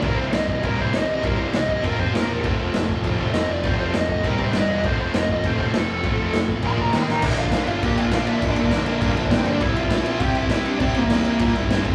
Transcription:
<<
  \new Staff \with { instrumentName = "Lead electric guitar" } { \time 4/4 \key f \lydian \tempo 4 = 201 << { bes'8 c''8 ees''8 ees''8 bes'8 c''8 ees''8 ees''8 | bes'8 c''8 ees''8 ees''8 bes'8 c''8 bes'4 | r2. ees''8 d''8 | c''8 c''8 ees''8 ees''8 bes'8 c''8 ees''8 ees''8 |
c''8 c''8 ees''8 ees''8 c''8 c''8 a'4~ | a'4. r8 c'''8 bes''8 <c'' c'''>8 <d'' bes''>8 | \key c \mixolydian e''8 f''8.~ f''32 e''32 f''8 g''8 f''8 f''8 e''8 | d''8 bes'2 r8 c''8 d''8 |
e''8 f''4. g''8 e''8 e''8 d''8 | c''8 bes'2 r4. | } \\ { r1 | r1 | r1 | r1 |
r1 | r2. c'8 d'8 | e'8 f'4 f'8 g'8 f'8 f'8 e'8 | d'8 bes2 r8 c'8 d'8 |
e'8 f'4. g'8 e'8 e'8 d'8 | c'8 bes2 r4. | } >> }
  \new Staff \with { instrumentName = "Overdriven electric guitar" } { \time 4/4 \key f \lydian <c e g c' e' c''>2~ <c e g c' e' c''>8 <c e g c' e' c''>8 <c e g c' e' c''>4 | <c e g c' e' c''>2 <f c' f' c''>4 <bes, f bes f'>4 | <f a c' f'>2~ <f a c' f'>8 <f a c' f'>8 <f a c' f'>4 | <f a c' f'>2 <c g c' g'>4 <g d' g' d''>4 |
<f a c' f'>2~ <f a c' f'>8 <f a c' f'>8 <f a c' f'>4 | <f a c' f'>2 <bes, f bes f'>4 <ees bes ees' bes'>4 | \key c \mixolydian <bes, d f bes d'>4 <bes, d f bes d'>4 <bes, d f bes d'>4 <bes, d f bes d'>4 | <bes, d f bes d'>4 <bes, d f bes d'>4 <bes, d f bes d'>4 <bes, d f bes d'>4 |
<c g c' e'>4 <c g c' e'>4 <c g c' e'>4 <c g c' e'>4 | <c g c' e'>4 <c g c' e'>4 <c g c' e'>4 <c g c' e'>8 r8 | }
  \new Staff \with { instrumentName = "Overdriven electric guitar" } { \clef bass \time 4/4 \key f \lydian <c e g>4 <c e>8 r8 <c e g>4 <c e>8 r8 | <c e g>4 <c e>8 r8 <f c' f'>4 <bes, f bes>4 | <f a c'>4 <f a>8 r8 <f a c'>4 <f a>8 r8 | <f a c'>4 <f a>8 r8 <c g c'>4 <g d' g'>4 |
<f a c'>4 <f a>8 r8 <f a c'>4 <f a>8 r8 | <f a c'>4 <f a>8 r8 <bes, f bes>4 <ees bes ees'>4 | \key c \mixolydian <bes, d f bes d'>4. <bes, d f bes d'>4. <bes, d f bes d'>4 | <bes, d f bes d'>4. <bes, d f bes d'>4. <bes, d f bes d'>4 |
<c g c' e'>4. <c g c' e'>4. <c g c' e'>4 | <c g c' e'>4. <c g c' e'>4. <c g c' e'>8 <f a c' f'>8 | }
  \new Staff \with { instrumentName = "Picked electric bass" } { \clef bass \time 4/4 \key f \lydian c,4 c,8 c,8 c,4 c,8 c,8 | c,8 c,8 c,8 c,8 f,,8 f,8 bes,,8 e,,8 | f,,4 f,,8 f,,8 f,,4 f,,8 f,,8 | f,,8 f,,8 f,,8 f,,8 c,8 c8 g,,8 e,,8 |
f,,4 f,,8 f,,8 f,,4 f,,8 f,,8 | f,,8 f,,8 f,,8 b,,8 bes,,8 d,8 ees,8 a,,8 | \key c \mixolydian bes,,8 bes,,8 bes,,8 g,,8 bes,4 bes,,8 bes,8 | bes,,8 bes,8 d,8 bes,,8 g,8 bes,,8 bes,,8 g,8 |
c,8 c,8 c,8 bes,,8 c4 c,8 c8 | c,8 c8 e,8 c,8 bes,8 c,8 g,8 f,,8 | }
  \new DrumStaff \with { instrumentName = "Drums" } \drummode { \time 4/4 <cymc bd>4 <cymc sn>8 bd8 <cymc bd>8 bd8 <cymc sn>4 | <cymc bd>4 <cymc sn>8 bd8 <cymc bd>8 bd8 <cymc sn>4 | <cymc bd>4 <cymc sn>8 bd8 <cymc bd>8 bd8 <cymc sn>4 | <cymc bd>4 <cymc sn>8 bd8 <cymc bd>8 bd8 <cymc sn>4 |
<cymc bd>4 <cymc sn>8 bd8 <cymc bd>8 bd8 <cymc sn>4 | <cymc bd>4 <cymc sn>8 bd8 <cymc bd>8 bd8 <cymc sn>8 sn8 | <cymc bd>8 cymc16 bd16 <cymc sn>8 cymc8 <cymc bd>8 cymc16 bd16 <cymc sn>8 cymc8 | <cymc bd>8 cymc16 bd16 <cymc sn>8 cymc8 <cymc bd>8 cymc16 bd16 <cymc sn>8 cymc8 |
<cymc bd>8 cymc16 bd16 <cymc sn>8 cymc8 <cymc bd>8 cymc16 bd16 <cymc sn>8 cymc8 | <cymc bd>8 cymc16 bd16 <cymc sn>8 cymc8 <cymc bd>8 cymc16 bd16 <cymc sn>8 <cymc bd>8 | }
>>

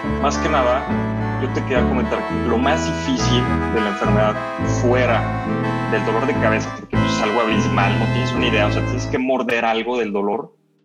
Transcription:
<<
  \new Staff \with { instrumentName = "Bandoneon" } { \time 4/4 \key a \dorian \tempo 4 = 105 << { e'16 e'16 g'8. fis'16 e'8 d'8 e'8 fis'8 a'8~ | a'16 a'16 b'8. a'16 gis'8. gis'16 b'8. a'16 e'8~ | e'16 e'16 g'16 fis'8. g'16 a'4.~ a'16 d''8 | \key a \minor e''4 b''8 a''4 e''8 e''8 e''8 | } \\ { a8 d'4. <fis a>4. e'8~ | e'8 e'4 <b e'>4 <e' gis'>4 <a c'>8~ | <a c'>8. <a c'>4 <c' e'>2 r16 | <b' c''>4. <c'' e''>2 r8 | } >> }
  \new Staff \with { instrumentName = "Grand piano" } { \clef bass \time 4/4 \key a \dorian <d, d a d' a'>4. <a,, a, fis a d' a'>4. <d, d fis a d' a'>8 r8 | <e, e a b a'>4. <b,, b, e a b a'>8 <e, e gis b gis'>8 r8 <b,, b, e gis b gis'>8 r8 | <a,, a, e a c' a'>4. <e,, e, e a c' a'>4. <a,, a, e a c' a'>8 r8 | \key a \minor <a,, a, e b c' a'>8 r8 <e,, e, e a c' a'>4. <a,, a, e a c' a'>4. | }
  \new Staff \with { instrumentName = "Double bass" } { \clef bass \time 4/4 \key a \dorian d,4. a,,4. d,8 r8 | e,4. b,,8 e,8 r8 b,,8 r8 | a,,4. e,,4. a,,8 r8 | \key a \minor a,,8 r8 e,,4. a,,4. | }
>>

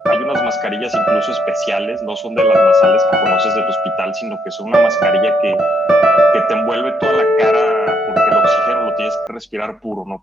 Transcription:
\new Staff \with { instrumentName = "Harp" } { \time 2/4 \key e \dorian \tempo 4 = 103 d''8 fis''4 e''16 d''16~ | d''8. r4 r16 | cis''16 e''8 fis''8 fis''16 e''8~ | e''4. r8 |
d''8 fis''4 e''8 | d''16 e''16 d''4 r8 | a'8. e''8. fis''8 | e''16 e''16 d''4 r8 | }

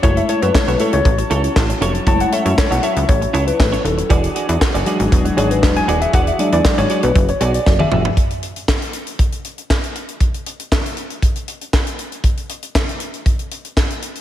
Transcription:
<<
  \new Staff \with { instrumentName = "Tine electric piano" } { \time 4/4 \key e \mixolydian \tempo 4 = 118 cis''16 e''16 cis''16 b'16 cis''16 b'16 a'16 cis''4. r8. | a''16 fis''16 e''8 cis''16 fis''16 e''8 cis''8. b'8. a'8 | r2 r8 cis''16 b'8 gis''8 e''16 | fis''16 e''8 d''8 cis''8 b'8 cis''8 d''8 e''8. |
r1 | r1 | r1 | }
  \new Staff \with { instrumentName = "Tine electric piano" } { \clef bass \time 4/4 \key e \mixolydian <gis a e'>4. <gis a e'>8 r2 | <gis a e'>4. r2 r8 | r4. <fis gis d'>4. <fis gis d'>8 r8 | r8 <fis gis d'>4. r2 |
r1 | r1 | r1 | }
  \new Staff \with { instrumentName = "Clean electric guitar" } { \time 4/4 \key e \mixolydian <e' a' cis''>16 r16 <e' a' cis''>16 <e' a' cis''>16 r16 <e' a' cis''>16 <e' a' cis''>16 r8. <e' a' cis''>16 r8. <e' a' cis''>16 r16 | <e' a' cis''>16 r16 <e' a' cis''>16 <e' a' cis''>16 r16 <e' a' cis''>16 <e' a' cis''>16 r8. <e' a' cis''>16 r8 <e' a' cis''>16 r8 | <fis' gis' d''>16 r16 <fis' gis' d''>16 <fis' gis' d''>16 r16 <fis' gis' d''>16 <fis' gis' d''>16 r8. <fis' gis' d''>16 r8. <fis' gis' d''>16 r16 | <fis' gis' d''>16 r16 <fis' gis' d''>16 <fis' gis' d''>16 r16 <fis' gis' d''>16 <fis' gis' d''>16 r8. <fis' gis' d''>16 r8 <fis' gis' d''>16 <fis' gis' e''>16 r16 |
r1 | r1 | r1 | }
  \new Staff \with { instrumentName = "Analog synth pad" } { \time 4/4 \key e \mixolydian <fis cis' e' a''>1~ | <fis cis' e' a''>1 | <e d' fis' gis'>1~ | <e d' fis' gis'>1 |
r1 | r1 | r1 | }
  \new Staff \with { instrumentName = "Analog synth bass" } { \clef bass \time 4/4 \key e \mixolydian fis,,8 r16 fis,16 r16 b,,16 r16 cis,16 a,,8 cis,8 a,,8 eis,,8 | fis,,8 r16 fis,16 r16 b,,16 r16 cis,16 a,,8 cis,8 a,,8 dis,,8 | e,,8 r16 e,16 r16 fis,,16 r16 gis,,16 e,,8 gis,,8 e,,8 dis,,8 | e,,8 r16 e,16 r16 gis,,16 r16 b,,16 fis,,8 b,,8 fis,,8 eis,,8 |
r1 | r1 | r1 | }
  \new DrumStaff \with { instrumentName = "Drums" } \drummode { \time 4/4 <hh bd>16 hh16 hh16 hh16 <hc bd sn>16 hh16 hh16 hh16 <hh bd>16 hh16 hh16 hh16 <hc bd sn>16 hh16 hh16 hh16 | <hh bd>16 hh16 hh16 hh16 <hc bd sn>16 hh16 hh16 hh16 <hh bd>16 hh16 hh16 hh16 <hc bd sn>16 hh16 hh16 hh16 | <hh bd>16 hh16 hh16 hh16 <hc bd sn>16 hh16 hh16 hh16 <hh bd>16 hh16 hh16 hh16 <hc bd sn>16 hh16 hh16 hh16 | <hh bd>16 hh16 hh16 hh16 <hc bd sn>16 hh16 hh16 hh16 <hh bd>16 hh16 hh16 hh16 <bd sn>16 tommh16 toml16 tomfh16 |
<hh bd>16 hh16 hh16 hh16 <hc bd sn>16 hh16 hh16 hh16 <hh bd>16 hh16 hh16 hh16 <hc bd sn>16 hh16 hh16 hh16 | <hh bd>16 hh16 hh16 hh16 <hc bd sn>16 hh16 hh16 hh16 <hh bd>16 hh16 hh16 hh16 <hc bd sn>16 hh16 hh16 hh16 | <hh bd>16 hh16 hh16 hh16 <hc bd sn>16 hh16 hh16 hh16 <hh bd>16 hh16 hh16 hh16 <hc bd sn>16 hh16 hh16 hh16 | }
>>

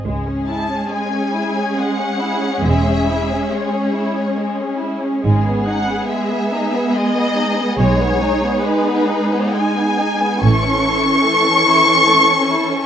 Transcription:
<<
  \new Staff \with { instrumentName = "Violin section" } { \time 3/4 \key cis \minor \tempo 4 = 70 r8 a''8 gis''4 fis''4 | e''4 cis''4. r8 | r8 fis''8 e''4 dis''4 | cis''4 b'4 gis''4 |
cis'''2. | }
  \new Staff \with { instrumentName = "Violin section" } { \time 3/4 \key cis \minor << { gis'2.~ | gis'2. | gis'2.~ | gis'2. |
a'2. | } \\ { gis16 cis'16 e'16 cis'16 gis16 cis'16 e'16 cis'16 gis16 cis'16 e'16 cis'16 | gis16 cis'16 e'16 cis'16 gis16 cis'16 e'16 cis'16 gis16 cis'16 e'16 cis'16 | gis16 b16 dis'16 b16 gis16 b16 dis'16 b16 gis16 b16 dis'16 b16 | gis16 b16 dis'16 b16 gis16 b16 dis'16 b16 gis16 b16 dis'16 b16 |
a16 cis'16 e'16 cis'16 a16 cis'16 e'16 cis'16 a16 cis'16 e'16 cis'16 | } >> }
  \new Staff \with { instrumentName = "Viola section" } { \time 3/4 \key cis \minor << { cis'2.~ | cis'2.~ | cis'4 b2 | dis'2. |
cis'2. | } \\ { gis2.~ | gis2. | gis2.~ | gis2. |
e2. | } >> }
  \new Staff \with { instrumentName = "Cello section" } { \clef bass \time 3/4 \key cis \minor cis,4 r2 | e,4 r2 | gis,4 r2 | b,4 r2 |
a,4 r2 | }
  \new Staff \with { instrumentName = "Double bass section" } { \clef bass \time 3/4 \key cis \minor cis,4 r2 | e,,4 r2 | gis,,4 r2 | b,,4 r2 |
a,,4 r2 | }
>>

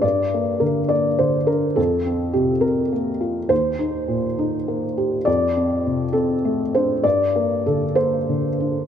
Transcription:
<<
  \new Staff \with { instrumentName = "Felt piano" } { \time 6/8 \key g \minor \tempo 4. = 68 d''4 bes'8 d''8 c''8 bes'8 | a'4 g'8 bes'8 r4 | c''2. | d''4. a'4 c''8 |
d''4 a'8 c''4. | }
  \new Staff \with { instrumentName = "Felt piano" } { \time 6/8 \key g \minor g,8 bes8 d8 bes8 d8 d'8 | f,8 c'8 c8 c'8 bes8 f'8 | ees,8 ees'8 bes,8 ees'8 bes8 g'8 | f,8 c'8 c8 c'8 a8 d'8 |
g,8 bes8 d8 bes8 d8 d'8 | }
>>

